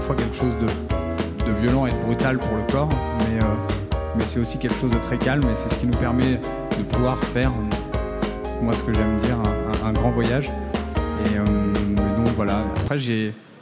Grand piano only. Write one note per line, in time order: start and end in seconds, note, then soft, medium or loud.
0.00 0.64 C3 medium
0.00 0.19 F#4 medium
0.00 0.20 G#4 medium
0.00 0.20 C5 medium
0.00 0.20 D#5 loud
0.00 0.15 G#5 medium
0.39 0.70 F#4 medium
0.39 0.70 G#4 medium
0.39 0.70 C5 medium
0.39 0.71 F5 medium
0.89 1.65 E3 medium
0.89 1.20 E4 loud
0.89 1.20 G#4 loud
0.89 1.21 C#5 loud
0.89 1.21 E5 loud
1.39 1.70 E4 medium
1.39 1.70 G#4 medium
1.39 1.70 C#5 medium
1.39 1.71 E5 loud
1.88 2.65 A#2 medium
1.88 2.20 F4 medium
1.88 2.20 G#4 medium
1.88 2.20 A#4 medium
1.88 2.21 D5 medium
2.39 2.70 F4 medium
2.39 2.71 G#4 medium
2.39 2.71 A#4 medium
2.39 2.71 D5 medium
2.90 3.66 D#3 medium
2.90 3.21 D#4 loud
2.90 3.21 G4 loud
2.90 3.21 A#4 medium
2.90 3.22 D#5 loud
3.40 3.71 D#4 medium
3.40 3.71 G4 medium
3.40 3.72 A#4 medium
3.40 3.72 C#5 loud
3.91 4.22 D#4 medium
3.91 4.22 G4 medium
3.91 4.22 A#4 medium
3.91 4.23 C#5 medium
4.42 4.69 C#5 medium
4.42 4.69 G5 medium
4.70 5.18 D#5 medium
4.70 5.19 A#5 medium
4.91 5.67 A#2 medium
4.91 5.22 E4 loud
4.91 5.22 A#4 loud
4.91 5.22 C#5 medium
4.91 5.23 E5 loud
5.41 5.72 E4 medium
5.41 5.73 A#4 medium
5.41 5.73 C#5 medium
5.41 5.73 D#5 medium
5.92 6.68 D#3 medium
5.92 6.23 E4 medium
5.92 6.23 G4 medium
5.92 6.23 C#5 medium
5.92 6.24 D#5 medium
6.42 6.73 E4 medium
6.42 6.74 G4 medium
6.42 6.74 C#5 medium
6.42 6.74 E5 medium
6.93 7.69 G#2 medium
6.93 7.24 D#4 loud
6.93 7.24 G#4 medium
6.93 7.24 C5 loud
6.93 7.25 D#5 loud
7.45 7.72 C5 medium
7.45 7.72 G5 medium
7.71 7.93 D#5 medium
7.71 8.20 G#5 medium
7.92 8.69 G#2 medium
7.92 8.24 F#4 medium
7.92 8.24 G#4 medium
7.92 8.21 C5 medium
7.92 8.23 D#5 medium
8.22 8.43 C5 medium
8.22 8.43 F#5 medium
8.44 8.72 D#5 medium
8.44 8.72 G#5 medium
8.73 9.21 F#5 medium
8.73 9.21 C6 medium
8.93 9.70 C#3 medium
8.93 9.25 E4 loud
8.93 9.25 G#4 loud
8.93 9.25 C#5 loud
8.93 9.25 E5 loud
9.44 9.75 E4 medium
9.44 9.75 G#4 medium
9.44 9.76 C#5 medium
9.44 9.76 E5 loud
9.94 10.70 A#2 medium
9.94 10.25 G4 medium
9.94 10.26 G#4 medium
9.94 10.26 C5 medium
9.94 10.26 D5 loud
10.46 10.74 D5 medium
10.46 10.73 G#5 medium
10.75 11.23 C5 medium
10.75 11.23 F5 medium
10.95 11.71 D#3 medium
10.95 11.26 D#4 loud
10.95 11.27 G#4 loud
10.95 11.27 A#4 loud
10.95 11.27 D#5 loud
11.46 11.77 D#4 medium
11.46 11.77 G#4 medium
11.46 11.77 A#4 medium
11.46 11.78 D#5 loud
11.97 12.73 D#3 medium
11.97 12.27 D#4 medium
11.97 12.28 G4 medium
11.97 12.28 A#4 medium
11.97 12.29 D#5 loud
12.47 12.78 D#4 medium
12.47 12.78 G4 medium
12.47 12.78 A#4 medium
12.47 12.79 C#5 medium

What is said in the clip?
fois quelque chose de, violent et de brutal pour le corps, mais c'est aussi quelque chose de très calme et c'est ce qui nous permet de pouvoir faire, moi ce que j'aime dire, un, grand voyage. Et, euh, donc voilà, après j'ai